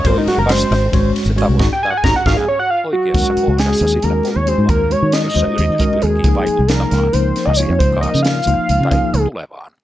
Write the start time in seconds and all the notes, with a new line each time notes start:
0.04 G#1 G#3 C#4 F#4 A#4 C5, kick, ride
0.18 D#4
0.27 F#4, muted fingered electric bass stroke, snare, ride
0.38 F#1 A#4
0.49 G#3 C#4 F#4 C5 D#5, snare, ride
0.71 G#1, snare, ride
0.92 G#1 G#3 C#4 F#4 C#5, kick, snare, ride
1.16 snare, ride
1.26 G#1
1.36 G#3 C#4 F#4 C#5, ride
1.49 C2
1.59 G#1 D#4 F#4 G#4, kick, snare
1.73 G5
1.83 G#5
1.90 F#5
1.97 G#5
2.04 G#1 D#4 F#4 G#4 A#5, kick, snare
2.16 F#5
2.26 G#1 D#4 F#4 G#4 F5, kick, snare
2.37 G#4
2.48 C#5
2.59 F#5
2.70 F5
2.93 F#4
3.14 D#2 G#3 C#4 F#4 A#4, kick, closed hi-hat
3.37 muted fingered electric bass stroke, closed hi-hat
3.48 C#2
3.58 G#3 C#4 F#4 G#4, snare, closed hi-hat
3.81 D#2, closed hi-hat
4.02 D#2 G#3 C#4 F#4 G#4 A#4, closed hi-hat
4.25 snare, closed hi-hat
4.36 D#2 C#5
4.46 G#3 C#4 F#4 G#4 C5, closed hi-hat
4.58 G#2
4.69 D#2 A#4, kick, closed hi-hat
4.90 G#3 C#4 F#4 C#5, closed hi-hat
5.02 D#3
5.12 D#5, snare, closed hi-hat
5.34 D#2 G#3 C#4 F#4 C5, closed hi-hat
5.47 muted fingered electric bass stroke
5.58 D#2, closed hi-hat
5.69 D#3
5.79 G#3 C#4 F#4 A#4, kick, closed hi-hat
5.92 muted fingered electric bass stroke
6.02 D#2 G#4, closed hi-hat
6.22 C#2 F3 A#3 D#4 G#4, kick, closed hi-hat
6.47 muted fingered electric bass stroke, closed hi-hat
6.59 C2
6.68 F3 A#3 D#4 G#4 A#4, snare, closed hi-hat
6.91 C#2 A#4, snare, closed hi-hat
7.12 C#2 F3 A#3 D#4 A#4 C5, closed hi-hat
7.36 snare, closed hi-hat
7.45 C#2 D#5
7.56 F3 A#3 D#4 F4 C#5, closed hi-hat
7.70 F2
7.79 C#2 C5, kick, closed hi-hat
8.01 F3 A#3 D#4 A#4 D#5, closed hi-hat
8.14 C#3
8.23 F5, snare, closed hi-hat
8.46 C#2 F3 A#3 D#4 F4, closed hi-hat
8.69 C#2, closed hi-hat
8.81 C#3
8.90 F3 A#3 D#4 G#4, kick, closed hi-hat
9.03 muted fingered electric bass stroke
9.13 C#2 G#4, closed hi-hat